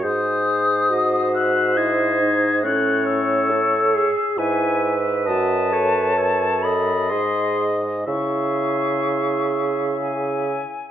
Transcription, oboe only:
\new Staff \with { instrumentName = "Oboe" } { \time 3/4 \key cis \minor \tempo 4 = 68 bis'4 dis''8 e''8 dis''4 | cis''4. r8 e''4 | dis''8 cis''8 cis''8 dis''4. | e''2~ e''8 r8 | }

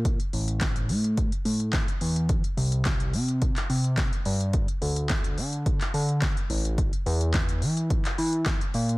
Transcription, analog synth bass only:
\new Staff \with { instrumentName = "Analog synth bass" } { \clef bass \time 4/4 \key a \phrygian \tempo 4 = 107 bes,8 a,,4 a,4 a,4 e,8~ | e,8 c,4 c4 c4 g,8~ | g,8 d,4 d4 d4 a,,8~ | a,,8 e,4 e4 e4 bes,8 | }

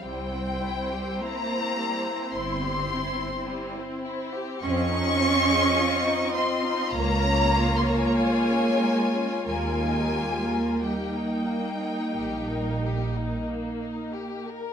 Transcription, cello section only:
\new Staff \with { instrumentName = "Cello section" } { \time 4/4 \key c \phrygian \tempo 4 = 50 g4 bes4 c'4. r8 | \key ees \mixolydian des'4. c'8 bes4 aes4 | aes4 g2 r4 | }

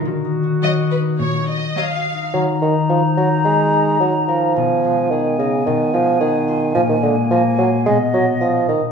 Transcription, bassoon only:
\new Staff \with { instrumentName = "Bassoon" } { \clef bass \time 4/4 \key ees \minor \tempo 4 = 108 r1 | ges8 ees8 f8 ges8 aes4 ges8 f8~ | f4 ees8 des8 ees8 f8 ees4 | f16 ees16 d8 f8 ges8 aes8 fis8 f8 dis8 | }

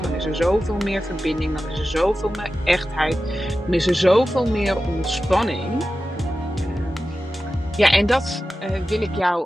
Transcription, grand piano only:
\new Staff \with { instrumentName = "Grand piano" } { \time 4/4 \key ees \dorian \tempo 4 = 78 << { ges''16 r2. r8. | r4. ees''8 f''8 ges''8 <des'' aes''>16 f''16 <aes'' bes''>16 bes''16~ | bes''16 r2. r8. | } \\ { <f c' g' aes' ees''>1 | <bes, aes c'' des''>1 | <ees des' f' ges' f''>1 | } >> }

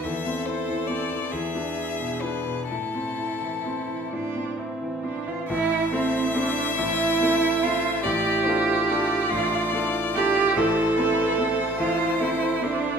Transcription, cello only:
\new Staff \with { instrumentName = "Cello" } { \time 6/8 \key a \minor \tempo 4. = 47 a'4. gis'4. | e'4. d'8 c'8 d'16 f'16 | e'8 c'8 d'8 e'4 f'8 | g'4. f'8 r8 g'8 |
a'4. f'8 e'8 d'8 | }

